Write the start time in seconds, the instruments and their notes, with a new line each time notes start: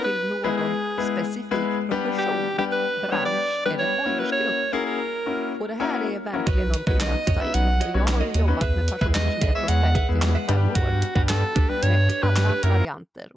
0.04 alto saxophone B4
0.44 grand piano G#3 B3 E4 G#4 B4, alto saxophone G#4
0.57 alto saxophone G#4
0.97 grand piano G#3 B3 E4 G#4 B4
1.51 grand piano G#3 B3 E4 G#4 B4
1.91 grand piano G3 B3 D4 G4 B4
2.18 alto saxophone G4
2.58 grand piano G3 B3 D4 G4 B4, alto saxophone G4
2.72 alto saxophone B4
3.12 grand piano G3 B3 D4 G4 B4, alto saxophone C#5
3.25 alto saxophone D5
3.65 grand piano G3 B3 D4 G4 B4, alto saxophone B4
3.79 alto saxophone C#5
4.05 grand piano A#3 C#4 E4 F#4 A#4
4.19 alto saxophone B4
4.33 alto saxophone C#5
4.72 grand piano A#3 C#4 E4 F#4 G#4, alto saxophone A#4
4.86 alto saxophone A#4
5.26 grand piano A#3 C#4 E4 F#4 A#4
5.80 grand piano A#3 C#4 E4 F#4 A#4
6.33 grand piano A#3 C#4 E4 F#4 A#4
6.47 sub bass B1, clean electric guitar F#4 C#5 D#5, alto saxophone B4, kick, closed hi-hat
6.60 muted clean electric guitar stroke
6.74 muted clean electric guitar stroke, closed hi-hat
6.87 sub bass B1, grand piano B3 C#4 D#4 F#4 B4, clean electric guitar F#4 C#5 D#5, alto saxophone B4, kick
7.00 alto saxophone D#5, snare, clap, closed hi-hat
7.14 muted clean electric guitar stroke
7.27 sub bass F#2, clean electric guitar F#4 C#5 D#5, kick, closed hi-hat
7.40 grand piano B3 C#4 D#4 F#4 B4, alto saxophone E5, muted clean electric guitar stroke
7.54 sub bass B1, alto saxophone F#5, muted clean electric guitar stroke, closed hi-hat
7.67 muted clean electric guitar stroke
7.80 clean electric guitar F#4 C#5 D#5, closed hi-hat
7.94 sub bass B1, grand piano B3 C#4 D#4 F#4 C#5, muted clean electric guitar stroke
8.07 muted clean electric guitar stroke, snare, clap, closed hi-hat
8.21 clean electric guitar F#4 C#5 D#5
8.34 sub bass D#2, clean electric guitar F#4 C#5 D#5, closed hi-hat
8.48 grand piano B3 C#4 D#4 F#4 B4, muted clean electric guitar stroke
8.61 sub bass E2, clean electric guitar G#4 B4 E5, alto saxophone B4, kick, closed hi-hat
8.74 muted clean electric guitar stroke
8.88 muted clean electric guitar stroke, closed hi-hat
9.01 sub bass E2, grand piano G#3 B3 E4 G#4 B4, clean electric guitar G#4 B4 E5, alto saxophone B4, kick
9.14 alto saxophone D#5, muted clean electric guitar stroke, snare, clap, closed hi-hat
9.28 muted clean electric guitar stroke
9.41 sub bass B1, clean electric guitar G#4 B4 E5, kick, closed hi-hat
9.55 grand piano G#3 B3 E4 G#4 C#5, alto saxophone E5, muted clean electric guitar stroke
9.68 sub bass E2, alto saxophone F#5, muted clean electric guitar stroke, closed hi-hat
9.82 muted clean electric guitar stroke
9.95 clean electric guitar G#4 B4 E5, kick, closed hi-hat
10.08 sub bass E2, grand piano G#3 B3 E4 G#4 B4, muted clean electric guitar stroke
10.22 muted clean electric guitar stroke, snare, clap, closed hi-hat
10.35 clean electric guitar G#4 B4 E5
10.48 sub bass G2, grand piano G3 B3 D4 G4 B4, clean electric guitar D4 G4 B4, closed hi-hat
10.62 muted clean electric guitar stroke
10.75 sub bass G2, clean electric guitar D4 G4 B4, alto saxophone F#4, kick, closed hi-hat
10.88 muted clean electric guitar stroke
11.02 muted clean electric guitar stroke, closed hi-hat
11.15 sub bass G2, grand piano G3 B3 D4 G4 B4, clean electric guitar D4 G4 B4, alto saxophone F#4, kick
11.29 alto saxophone A4, muted clean electric guitar stroke, snare, clap, closed hi-hat
11.42 muted clean electric guitar stroke
11.55 sub bass D2, clean electric guitar D4 G4 B4, kick, closed hi-hat
11.69 grand piano G3 B3 D4 G4 B4, alto saxophone B4, muted clean electric guitar stroke
11.82 sub bass G2, alto saxophone C#5, muted clean electric guitar stroke, closed hi-hat
11.96 muted clean electric guitar stroke
12.09 clean electric guitar D4 G4 B4, closed hi-hat
12.22 sub bass G2, grand piano G3 B3 D4 G4 B4, alto saxophone B4, muted clean electric guitar stroke
12.36 muted clean electric guitar stroke, snare, clap, closed hi-hat
12.49 clean electric guitar D4 G4 B4
12.63 sub bass F#2, grand piano A#3 C#4 E4 F#4 A#4, clean electric guitar F#4 A#4 E5, alto saxophone A#4, closed hi-hat
12.76 muted clean electric guitar stroke